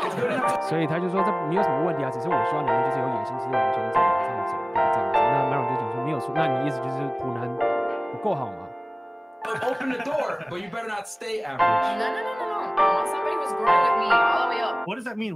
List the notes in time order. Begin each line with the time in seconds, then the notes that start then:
Already playing: G1 A3 F4 G4 A#4 C5 E5 F5 G5 A5 A#5 C6 E6
0.06 F4
0.23 A3
0.42 C2 D5 G5 A#5 D6
0.64 G4
0.82 F4
1.02 A#3
1.17 F4 C5 F5 A5 C6
1.38 G4
1.56 F4 A#4 E5 G5 A#5
1.76 G4
1.94 F4
2.14 A#3
2.31 F4 C5 F5 A5 C6
2.51 G4
2.68 F4 A#4 E5 G5 A#5
2.90 A#3
3.12 F4
3.33 G4
3.53 F4 G4 C5 E5 G5
3.76 A#3
3.95 C2 C5 F5 A5 C6
4.17 G4
4.38 F4
4.58 A#3
4.75 F4 A#4 E5 G5 A#5
4.98 G4
5.14 F4 A4 D5 F5 A5
5.37 G4
5.55 F4
5.75 A#3
5.97 F4
6.17 G4
6.36 F4 G4 C5 E5 G5
6.59 A#3
6.78 F4
6.99 G4
7.21 F4
7.42 A#3
7.57 F2 A3 D4 G4 F5
7.61 F4 A#4 D5
9.42 A5 D6
9.48 F6 G6
11.59 F2 C5 F5 A5 C6
11.81 C3
12.00 A3
12.22 C4
12.40 F4
12.59 G4
12.77 A4 D5 G5 A#5 D6
13.02 G4
13.22 A4
13.46 G4
13.67 A4 C5 F5 A5 C6
13.90 G4
14.10 F4 F5 A#5 D6 F6
14.33 C4
14.53 A3
14.73 C3